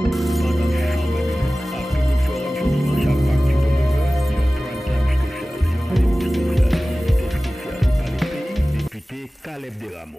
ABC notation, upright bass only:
X:1
M:4/4
L:1/16
Q:"Swing 16ths" 1/4=81
K:Ebdor
V:1 name="Upright bass" clef=bass
E,,6- E,, C,, z2 C,,2 z2 =D,,2 | D,,6- D,, C,, z2 C,,2 z2 _F,,2 | E,,6- E,, C,, z2 C,,2 z2 =D,,2 |]